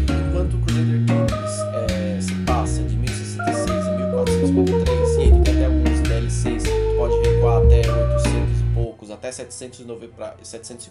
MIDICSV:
0, 0, Header, 1, 5, 480
1, 0, Start_track
1, 0, Tempo, 596421
1, 63, Time_signature, 4, 2, 24, 8
1, 7136, End_track
2, 0, Start_track
2, 0, Title_t, "Tonewheel organ"
2, 0, Program_c, 0, 16
2, 896, Note_on_c, 0, 73, 87
2, 1034, Note_off_c, 0, 73, 0
2, 1063, Note_on_c, 0, 75, 81
2, 1493, Note_off_c, 0, 75, 0
2, 2730, Note_on_c, 0, 77, 79
2, 2835, Note_off_c, 0, 77, 0
2, 2844, Note_on_c, 0, 74, 78
2, 2932, Note_off_c, 0, 74, 0
2, 2969, Note_on_c, 0, 75, 93
2, 3321, Note_on_c, 0, 71, 87
2, 3333, Note_off_c, 0, 75, 0
2, 3410, Note_off_c, 0, 71, 0
2, 3435, Note_on_c, 0, 70, 90
2, 3561, Note_on_c, 0, 61, 57
2, 3589, Note_off_c, 0, 70, 0
2, 3676, Note_on_c, 0, 66, 89
2, 3732, Note_off_c, 0, 61, 0
2, 3788, Note_off_c, 0, 66, 0
2, 3799, Note_on_c, 0, 70, 76
2, 3889, Note_off_c, 0, 70, 0
2, 3922, Note_on_c, 0, 71, 88
2, 4036, Note_on_c, 0, 70, 84
2, 4072, Note_off_c, 0, 71, 0
2, 4162, Note_on_c, 0, 68, 89
2, 4210, Note_off_c, 0, 70, 0
2, 4271, Note_off_c, 0, 68, 0
2, 4281, Note_on_c, 0, 65, 87
2, 4370, Note_off_c, 0, 65, 0
2, 4402, Note_on_c, 0, 63, 77
2, 4842, Note_off_c, 0, 63, 0
2, 5362, Note_on_c, 0, 69, 80
2, 5669, Note_off_c, 0, 69, 0
2, 5698, Note_on_c, 0, 70, 89
2, 6287, Note_off_c, 0, 70, 0
2, 6343, Note_on_c, 0, 74, 90
2, 6640, Note_off_c, 0, 74, 0
2, 7136, End_track
3, 0, Start_track
3, 0, Title_t, "Hollow-body jazz guitar"
3, 0, Program_c, 1, 26
3, 70, Note_on_c, 1, 51, 46
3, 71, Note_on_c, 1, 61, 60
3, 74, Note_on_c, 1, 58, 57
3, 80, Note_on_c, 1, 66, 61
3, 359, Note_off_c, 1, 51, 0
3, 360, Note_off_c, 1, 61, 0
3, 361, Note_off_c, 1, 58, 0
3, 364, Note_off_c, 1, 66, 0
3, 874, Note_on_c, 1, 51, 66
3, 879, Note_on_c, 1, 58, 74
3, 883, Note_on_c, 1, 66, 80
3, 885, Note_on_c, 1, 61, 76
3, 1011, Note_off_c, 1, 51, 0
3, 1014, Note_off_c, 1, 58, 0
3, 1016, Note_off_c, 1, 66, 0
3, 1017, Note_off_c, 1, 61, 0
3, 1992, Note_on_c, 1, 58, 52
3, 1998, Note_on_c, 1, 63, 52
3, 2004, Note_on_c, 1, 66, 55
3, 2281, Note_off_c, 1, 58, 0
3, 2284, Note_off_c, 1, 63, 0
3, 2287, Note_off_c, 1, 66, 0
3, 2792, Note_on_c, 1, 58, 67
3, 2794, Note_on_c, 1, 63, 64
3, 2797, Note_on_c, 1, 66, 82
3, 2931, Note_off_c, 1, 58, 0
3, 2933, Note_off_c, 1, 63, 0
3, 2934, Note_off_c, 1, 66, 0
3, 4710, Note_on_c, 1, 58, 73
3, 4714, Note_on_c, 1, 63, 74
3, 4716, Note_on_c, 1, 66, 70
3, 4850, Note_off_c, 1, 58, 0
3, 4853, Note_off_c, 1, 63, 0
3, 4853, Note_off_c, 1, 66, 0
3, 5195, Note_on_c, 1, 58, 56
3, 5198, Note_on_c, 1, 63, 53
3, 5204, Note_on_c, 1, 66, 62
3, 5333, Note_off_c, 1, 58, 0
3, 5334, Note_off_c, 1, 63, 0
3, 5337, Note_off_c, 1, 66, 0
3, 6640, Note_on_c, 1, 58, 75
3, 6644, Note_on_c, 1, 62, 70
3, 6644, Note_on_c, 1, 68, 86
3, 6646, Note_on_c, 1, 71, 73
3, 6775, Note_off_c, 1, 58, 0
3, 6777, Note_off_c, 1, 62, 0
3, 6777, Note_off_c, 1, 68, 0
3, 6778, Note_off_c, 1, 71, 0
3, 7136, End_track
4, 0, Start_track
4, 0, Title_t, "Tonewheel organ"
4, 0, Program_c, 2, 16
4, 60, Note_on_c, 2, 39, 86
4, 214, Note_on_c, 2, 37, 52
4, 217, Note_off_c, 2, 39, 0
4, 377, Note_on_c, 2, 34, 65
4, 379, Note_off_c, 2, 37, 0
4, 529, Note_off_c, 2, 34, 0
4, 546, Note_on_c, 2, 46, 78
4, 1012, Note_off_c, 2, 46, 0
4, 1026, Note_on_c, 2, 44, 69
4, 1492, Note_off_c, 2, 44, 0
4, 1511, Note_on_c, 2, 42, 85
4, 1975, Note_off_c, 2, 42, 0
4, 1988, Note_on_c, 2, 39, 85
4, 2143, Note_off_c, 2, 39, 0
4, 2144, Note_on_c, 2, 35, 54
4, 2296, Note_on_c, 2, 34, 61
4, 2305, Note_off_c, 2, 35, 0
4, 2449, Note_off_c, 2, 34, 0
4, 2468, Note_on_c, 2, 44, 74
4, 2933, Note_off_c, 2, 44, 0
4, 2952, Note_on_c, 2, 42, 76
4, 3415, Note_off_c, 2, 42, 0
4, 3424, Note_on_c, 2, 41, 84
4, 3891, Note_off_c, 2, 41, 0
4, 3903, Note_on_c, 2, 39, 80
4, 4371, Note_off_c, 2, 39, 0
4, 4386, Note_on_c, 2, 37, 85
4, 4852, Note_off_c, 2, 37, 0
4, 4866, Note_on_c, 2, 35, 79
4, 5020, Note_on_c, 2, 34, 52
4, 5021, Note_off_c, 2, 35, 0
4, 5183, Note_off_c, 2, 34, 0
4, 5186, Note_on_c, 2, 30, 75
4, 5335, Note_off_c, 2, 30, 0
4, 5348, Note_on_c, 2, 32, 89
4, 5813, Note_off_c, 2, 32, 0
4, 5821, Note_on_c, 2, 34, 90
4, 6289, Note_off_c, 2, 34, 0
4, 6305, Note_on_c, 2, 35, 86
4, 6771, Note_off_c, 2, 35, 0
4, 6780, Note_on_c, 2, 34, 84
4, 7136, Note_off_c, 2, 34, 0
4, 7136, End_track
5, 0, Start_track
5, 0, Title_t, "Drums"
5, 62, Note_on_c, 9, 36, 18
5, 63, Note_on_c, 9, 51, 52
5, 143, Note_off_c, 9, 36, 0
5, 143, Note_off_c, 9, 51, 0
5, 545, Note_on_c, 9, 36, 21
5, 550, Note_on_c, 9, 44, 53
5, 550, Note_on_c, 9, 51, 63
5, 626, Note_off_c, 9, 36, 0
5, 630, Note_off_c, 9, 44, 0
5, 630, Note_off_c, 9, 51, 0
5, 867, Note_on_c, 9, 51, 43
5, 948, Note_off_c, 9, 51, 0
5, 1027, Note_on_c, 9, 36, 23
5, 1032, Note_on_c, 9, 51, 57
5, 1107, Note_off_c, 9, 36, 0
5, 1113, Note_off_c, 9, 51, 0
5, 1509, Note_on_c, 9, 36, 20
5, 1517, Note_on_c, 9, 44, 57
5, 1517, Note_on_c, 9, 51, 72
5, 1589, Note_off_c, 9, 36, 0
5, 1597, Note_off_c, 9, 44, 0
5, 1597, Note_off_c, 9, 51, 0
5, 1835, Note_on_c, 9, 51, 49
5, 1915, Note_off_c, 9, 51, 0
5, 1989, Note_on_c, 9, 36, 18
5, 1990, Note_on_c, 9, 51, 58
5, 2069, Note_off_c, 9, 36, 0
5, 2070, Note_off_c, 9, 51, 0
5, 2469, Note_on_c, 9, 36, 16
5, 2471, Note_on_c, 9, 44, 46
5, 2471, Note_on_c, 9, 51, 63
5, 2550, Note_off_c, 9, 36, 0
5, 2552, Note_off_c, 9, 44, 0
5, 2552, Note_off_c, 9, 51, 0
5, 2794, Note_on_c, 9, 51, 40
5, 2874, Note_off_c, 9, 51, 0
5, 2949, Note_on_c, 9, 36, 20
5, 2955, Note_on_c, 9, 51, 53
5, 3030, Note_off_c, 9, 36, 0
5, 3036, Note_off_c, 9, 51, 0
5, 3427, Note_on_c, 9, 36, 18
5, 3432, Note_on_c, 9, 44, 66
5, 3432, Note_on_c, 9, 51, 57
5, 3507, Note_off_c, 9, 36, 0
5, 3513, Note_off_c, 9, 44, 0
5, 3513, Note_off_c, 9, 51, 0
5, 3757, Note_on_c, 9, 51, 47
5, 3838, Note_off_c, 9, 51, 0
5, 3907, Note_on_c, 9, 36, 23
5, 3913, Note_on_c, 9, 51, 57
5, 3988, Note_off_c, 9, 36, 0
5, 3993, Note_off_c, 9, 51, 0
5, 4231, Note_on_c, 9, 36, 56
5, 4311, Note_off_c, 9, 36, 0
5, 4386, Note_on_c, 9, 36, 18
5, 4390, Note_on_c, 9, 44, 66
5, 4390, Note_on_c, 9, 51, 69
5, 4466, Note_off_c, 9, 36, 0
5, 4470, Note_off_c, 9, 44, 0
5, 4470, Note_off_c, 9, 51, 0
5, 4717, Note_on_c, 9, 51, 44
5, 4798, Note_off_c, 9, 51, 0
5, 4865, Note_on_c, 9, 36, 22
5, 4867, Note_on_c, 9, 51, 65
5, 4945, Note_off_c, 9, 36, 0
5, 4948, Note_off_c, 9, 51, 0
5, 5345, Note_on_c, 9, 36, 28
5, 5349, Note_on_c, 9, 44, 59
5, 5349, Note_on_c, 9, 51, 70
5, 5426, Note_off_c, 9, 36, 0
5, 5430, Note_off_c, 9, 44, 0
5, 5430, Note_off_c, 9, 51, 0
5, 5825, Note_on_c, 9, 36, 21
5, 5829, Note_on_c, 9, 51, 56
5, 5905, Note_off_c, 9, 36, 0
5, 5909, Note_off_c, 9, 51, 0
5, 6148, Note_on_c, 9, 36, 53
5, 6228, Note_off_c, 9, 36, 0
5, 6304, Note_on_c, 9, 36, 22
5, 6304, Note_on_c, 9, 44, 61
5, 6304, Note_on_c, 9, 51, 65
5, 6384, Note_off_c, 9, 44, 0
5, 6384, Note_off_c, 9, 51, 0
5, 6385, Note_off_c, 9, 36, 0
5, 6635, Note_on_c, 9, 51, 68
5, 6715, Note_off_c, 9, 51, 0
5, 6785, Note_on_c, 9, 36, 22
5, 6865, Note_off_c, 9, 36, 0
5, 7136, End_track
0, 0, End_of_file